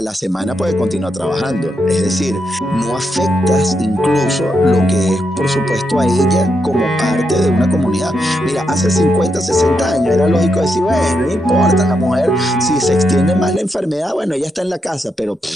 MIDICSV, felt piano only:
0, 0, Header, 1, 2, 480
1, 0, Start_track
1, 0, Tempo, 552486
1, 341, Time_signature, 5, 3, 24, 8
1, 11786, End_track
2, 0, Start_track
2, 0, Title_t, "Felt piano"
2, 0, Program_c, 0, 0
2, 337, Note_on_c, 0, 61, 51
2, 489, Note_off_c, 0, 61, 0
2, 581, Note_on_c, 0, 69, 51
2, 732, Note_off_c, 0, 69, 0
2, 818, Note_on_c, 0, 61, 47
2, 969, Note_off_c, 0, 61, 0
2, 1060, Note_on_c, 0, 69, 53
2, 1211, Note_off_c, 0, 69, 0
2, 1302, Note_on_c, 0, 61, 50
2, 1452, Note_off_c, 0, 61, 0
2, 1544, Note_on_c, 0, 69, 62
2, 1693, Note_off_c, 0, 69, 0
2, 1784, Note_on_c, 0, 61, 58
2, 1934, Note_off_c, 0, 61, 0
2, 2022, Note_on_c, 0, 66, 52
2, 2172, Note_off_c, 0, 66, 0
2, 2264, Note_on_c, 0, 61, 59
2, 2413, Note_off_c, 0, 61, 0
2, 2505, Note_on_c, 0, 66, 49
2, 2654, Note_off_c, 0, 66, 0
2, 2741, Note_on_c, 0, 61, 59
2, 2891, Note_off_c, 0, 61, 0
2, 2979, Note_on_c, 0, 69, 58
2, 3130, Note_off_c, 0, 69, 0
2, 3223, Note_on_c, 0, 61, 55
2, 3373, Note_off_c, 0, 61, 0
2, 3458, Note_on_c, 0, 69, 59
2, 3610, Note_off_c, 0, 69, 0
2, 3705, Note_on_c, 0, 61, 61
2, 3854, Note_off_c, 0, 61, 0
2, 3939, Note_on_c, 0, 69, 67
2, 4090, Note_off_c, 0, 69, 0
2, 4182, Note_on_c, 0, 61, 64
2, 4332, Note_off_c, 0, 61, 0
2, 4421, Note_on_c, 0, 66, 56
2, 4571, Note_off_c, 0, 66, 0
2, 4659, Note_on_c, 0, 61, 62
2, 4810, Note_off_c, 0, 61, 0
2, 4902, Note_on_c, 0, 66, 59
2, 5052, Note_off_c, 0, 66, 0
2, 5143, Note_on_c, 0, 59, 66
2, 5293, Note_off_c, 0, 59, 0
2, 5377, Note_on_c, 0, 68, 66
2, 5528, Note_off_c, 0, 68, 0
2, 5619, Note_on_c, 0, 59, 54
2, 5770, Note_off_c, 0, 59, 0
2, 5857, Note_on_c, 0, 68, 60
2, 6009, Note_off_c, 0, 68, 0
2, 6097, Note_on_c, 0, 59, 58
2, 6249, Note_off_c, 0, 59, 0
2, 6337, Note_on_c, 0, 68, 62
2, 6489, Note_off_c, 0, 68, 0
2, 6577, Note_on_c, 0, 59, 59
2, 6729, Note_off_c, 0, 59, 0
2, 6817, Note_on_c, 0, 66, 59
2, 6969, Note_off_c, 0, 66, 0
2, 7063, Note_on_c, 0, 59, 59
2, 7212, Note_off_c, 0, 59, 0
2, 7300, Note_on_c, 0, 66, 58
2, 7450, Note_off_c, 0, 66, 0
2, 7538, Note_on_c, 0, 61, 65
2, 7689, Note_off_c, 0, 61, 0
2, 7777, Note_on_c, 0, 69, 62
2, 7929, Note_off_c, 0, 69, 0
2, 8020, Note_on_c, 0, 61, 53
2, 8171, Note_off_c, 0, 61, 0
2, 8259, Note_on_c, 0, 69, 67
2, 8410, Note_off_c, 0, 69, 0
2, 8495, Note_on_c, 0, 61, 59
2, 8648, Note_off_c, 0, 61, 0
2, 8735, Note_on_c, 0, 69, 64
2, 8887, Note_off_c, 0, 69, 0
2, 8978, Note_on_c, 0, 61, 60
2, 9129, Note_off_c, 0, 61, 0
2, 9222, Note_on_c, 0, 66, 60
2, 9372, Note_off_c, 0, 66, 0
2, 9462, Note_on_c, 0, 61, 64
2, 9612, Note_off_c, 0, 61, 0
2, 9705, Note_on_c, 0, 66, 64
2, 9854, Note_off_c, 0, 66, 0
2, 9944, Note_on_c, 0, 59, 69
2, 10094, Note_off_c, 0, 59, 0
2, 10181, Note_on_c, 0, 68, 66
2, 10332, Note_off_c, 0, 68, 0
2, 10420, Note_on_c, 0, 59, 55
2, 10571, Note_off_c, 0, 59, 0
2, 10661, Note_on_c, 0, 68, 67
2, 10811, Note_off_c, 0, 68, 0
2, 10903, Note_on_c, 0, 59, 59
2, 11053, Note_off_c, 0, 59, 0
2, 11140, Note_on_c, 0, 69, 65
2, 11291, Note_off_c, 0, 69, 0
2, 11382, Note_on_c, 0, 61, 56
2, 11532, Note_off_c, 0, 61, 0
2, 11624, Note_on_c, 0, 66, 60
2, 11774, Note_off_c, 0, 66, 0
2, 11786, End_track
0, 0, End_of_file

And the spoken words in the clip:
la semana puede continuar trabajando. Es decir, no afectas incluso lo que es, por supuesto, a ella como parte de una comunidad. Mira, hace 50, 60 años era lógico decir, bueno, no importa, la mujer, si se extiende más la enfermedad, bueno, ella está en la casa, pero